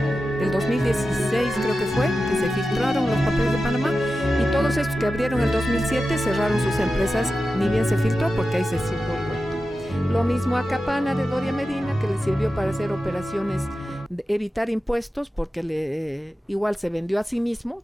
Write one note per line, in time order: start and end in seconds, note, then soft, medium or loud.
0.00 0.79 C#3 medium
0.00 0.59 A3 soft
0.00 0.09 A3 medium
0.00 0.39 C#4 medium
0.00 0.79 C#4 medium
0.00 0.09 D#4 medium
0.00 0.74 F#4 medium
0.00 0.40 F#4 medium
0.00 1.15 G#4 medium
0.00 0.41 C#5 medium
0.00 0.79 C#5 medium
0.00 0.20 D#5 medium
0.00 0.74 A6 medium
0.21 1.34 D#5 soft
0.41 0.50 A3 medium
0.41 0.50 D#4 medium
0.41 1.15 F#4 medium
0.60 0.80 A3 soft
0.60 0.76 E4 medium
0.60 0.67 E5 medium
0.78 1.09 C2 medium
0.78 1.90 C3 medium
0.78 1.09 C3 medium
0.78 1.36 D#4 medium
0.78 1.89 F#4 medium
0.78 1.34 D#5 medium
0.78 1.89 G#6 medium
0.96 1.73 G#3 soft
1.16 1.24 G#3 medium
1.16 1.54 F#4 medium
1.16 1.24 F#4 medium
1.16 1.54 F#4 medium
1.35 1.54 C5 medium
1.35 2.48 D#5 medium
1.35 1.55 C6 medium
1.55 1.63 G#3 medium
1.55 2.28 F#4 medium
1.55 1.63 F#4 medium
1.55 2.67 F#4 medium
1.55 1.92 A4 medium
1.55 1.92 A5 loud
1.74 2.88 G#3 soft
1.91 2.23 C2 medium
1.91 3.08 C3 medium
1.91 2.23 C3 medium
1.91 2.78 F#4 medium
1.91 2.50 G#4 medium
1.91 2.50 G#5 medium
1.91 2.78 G#6 medium
2.10 3.08 F#3 medium
2.29 2.38 G#3 medium
2.29 2.68 F#4 medium
2.29 2.38 F#4 medium
2.49 3.06 F#4 medium
2.49 3.08 D#5 medium
2.49 3.06 F#5 loud
2.69 2.78 G#3 medium
2.69 3.06 D#4 medium
2.69 3.08 F#4 medium
2.69 2.78 F#4 medium
2.89 3.23 G#3 medium
3.06 3.37 C#2 medium
3.06 3.60 C#3 medium
3.06 4.19 C#3 medium
3.06 3.38 C#3 medium
3.06 3.79 E4 medium
3.06 3.81 E4 medium
3.06 3.43 E4 medium
3.06 3.81 E5 loud
3.06 3.79 G#6 medium
3.25 4.01 G#3 medium
3.44 3.53 G#3 medium
3.44 3.83 E4 medium
3.44 3.52 E4 medium
3.44 3.82 G#4 medium
3.64 4.76 E5 medium
3.83 3.91 G#3 medium
3.83 4.97 C#4 medium
3.83 3.91 E4 medium
3.83 5.31 E4 medium
3.83 4.57 E4 medium
3.83 4.19 G#4 medium
3.83 4.97 C#5 loud
3.83 5.31 G#6 medium
4.03 5.15 G#3 medium
4.20 4.51 C#2 medium
4.20 4.51 C#3 medium
4.20 5.33 C#3 medium
4.20 4.57 F#4 medium
4.39 6.49 C#4 soft
4.57 4.66 G#3 medium
4.57 4.97 E4 medium
4.57 4.66 E4 medium
4.57 4.96 E4 soft
4.78 5.92 E5 medium
4.97 5.05 G#3 medium
4.97 5.71 E4 medium
4.97 5.05 E4 medium
4.97 5.34 G#4 medium
5.16 5.36 G#3 soft
5.34 5.65 C#2 medium
5.34 6.49 C#3 medium
5.34 5.65 C#3 medium
5.34 6.10 E4 medium
5.34 5.88 E4 medium
5.34 6.12 A4 medium
5.34 5.88 E5 loud
5.34 6.10 A6 medium
5.53 6.30 A3 soft
5.72 5.80 A3 medium
5.72 6.11 E4 medium
5.72 5.81 E4 medium
5.92 6.12 C#5 medium
5.92 6.50 E5 medium
5.92 6.11 C#6 medium
6.11 6.19 A3 medium
6.11 6.19 E4 medium
6.11 6.48 E4 medium
6.11 6.49 E4 medium
6.11 6.48 A4 medium
6.11 6.48 A5 medium
6.11 6.49 A6 medium
6.31 6.49 A3 soft
6.47 6.78 B1 medium
6.47 6.78 B2 medium
6.47 7.62 B2 medium
6.47 7.25 D#4 medium
6.47 6.85 G#4 medium
6.47 7.04 G#4 medium
6.47 7.04 G#5 medium
6.47 7.59 G#6 medium
6.66 7.42 B3 soft
6.84 6.92 B3 soft
6.84 6.92 D#4 soft
6.84 7.22 D#4 soft
6.84 7.23 B4 medium
7.05 7.60 F#4 medium
7.05 7.62 B4 soft
7.05 7.61 F#5 medium
7.23 7.31 B3 medium
7.23 7.31 D#4 soft
7.23 7.62 D#4 medium
7.23 7.60 E4 medium
7.23 7.60 G#4 medium
7.43 7.62 B3 soft
7.60 7.91 A1 medium
7.60 8.75 A2 medium
7.60 7.91 A2 medium
7.60 8.17 C#4 medium
7.60 7.97 F#4 medium
7.60 8.75 F#4 medium
7.60 8.16 C#5 medium
7.60 8.72 F#6 medium
7.79 8.36 C#4 soft
7.97 8.55 A3 soft
7.97 8.06 C#4 soft
7.97 8.06 F#4 soft
7.97 8.73 A4 medium
8.17 8.76 F#4 soft
8.17 8.37 A4 medium
8.17 8.37 A5 medium
8.36 8.44 C#4 soft
8.36 8.75 C#4 soft
8.36 8.44 F#4 soft
8.36 8.73 G#4 medium
8.36 8.74 G#5 medium
8.56 8.76 A3 soft
8.73 9.05 G#1 medium
8.73 9.05 G#2 medium
8.73 9.28 G#2 medium
8.73 9.90 G#2 medium
8.73 9.30 F#4 medium
8.73 9.62 G#4 medium
8.73 9.12 B4 medium
8.73 9.32 F#5 medium
8.73 9.60 E6 medium
8.93 9.69 B3 soft
9.11 9.20 B3 soft
9.11 9.51 E4 soft
9.11 9.20 E4 soft
9.11 9.87 G#4 medium
9.32 9.70 E4 medium
9.32 9.90 G#4 soft
9.32 9.71 E5 medium
9.51 9.59 B3 soft
9.51 9.59 E4 soft
9.51 9.90 E4 soft
9.70 9.90 B3 soft
9.70 9.78 D#4 medium
9.70 9.88 D#5 medium
9.88 10.20 F#1 medium
9.88 11.02 F#2 soft
9.88 10.20 F#2 medium
9.88 10.45 C#4 medium
9.88 11.00 A4 medium
9.88 10.66 A4 medium
9.88 10.47 C#5 medium
9.88 11.04 C#6 medium
10.08 10.84 C#4 soft
10.26 10.35 A3 soft
10.26 10.35 C#4 soft
10.26 10.65 F#4 soft
10.47 11.61 A4 soft
10.47 10.66 A4 medium
10.47 10.66 A5 medium
10.66 10.74 A3 soft
10.66 10.74 C#4 soft
10.66 11.41 F#4 soft
10.66 10.85 G#4 medium
10.66 11.04 B4 soft
10.66 10.86 G#5 medium
10.85 11.05 C#4 soft
10.85 11.04 E4 soft
10.85 11.04 E5 medium
11.03 11.36 F#1 soft
11.03 11.84 F#2 soft
11.03 11.36 F#2 soft
11.03 11.62 F#4 medium
11.03 11.44 A4 soft
11.03 11.42 A4 medium
11.03 11.62 F#5 medium
11.03 11.82 D6 soft
11.22 11.84 D4 soft
11.41 11.49 A3 soft
11.41 11.50 D4 soft
11.41 11.83 D4 soft
11.41 12.01 F#4 soft
11.41 11.84 G#4 soft
11.62 11.83 E4 soft
11.62 11.84 A4 soft
11.62 11.83 E5 soft
11.82 12.16 G#1 soft
11.82 12.24 G#2 soft
11.82 12.16 G#2 soft
11.82 11.91 F#3 soft
11.82 11.91 C4 soft
11.82 12.22 D#4 soft
11.82 12.23 D#4 soft
11.82 12.24 F#4 soft
11.82 12.23 D#5 soft
11.82 12.25 C6 soft
12.03 12.24 F#4 soft
12.03 12.85 G#4 soft
12.22 12.57 C#2 soft
12.22 12.57 C#3 soft
12.22 13.47 C#3 soft
12.22 14.06 C#4 soft
12.22 14.06 E4 soft
12.22 14.06 C#5 soft
12.22 14.06 C#6 soft
12.43 13.27 C#4 soft
12.64 12.72 E3 soft
12.64 12.72 C#4 soft
12.64 13.06 E4 soft
12.86 14.06 G#4 soft
13.06 13.14 E3 soft
13.06 13.14 C#4 soft
13.06 13.89 E4 soft
13.28 14.06 C#4 soft
13.48 13.81 C#2 soft
13.48 13.81 C#3 soft
13.48 14.06 C#3 soft
13.68 14.06 G#3 soft
13.88 13.96 E3 soft
13.88 13.96 C#4 soft
13.88 14.06 E4 soft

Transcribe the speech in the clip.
El 2016 creo que fue, que se filtraron los papeles de Panamá y todos estos que abrieron el 2007 cerraron sus empresas, ni bien se filtró porque ahí se supo el cuento. Lo mismo a Capana de Doria Medina, que le sirvió para hacer operaciones de evitar impuestos, porque le eh, igual se vendió a sí mismo.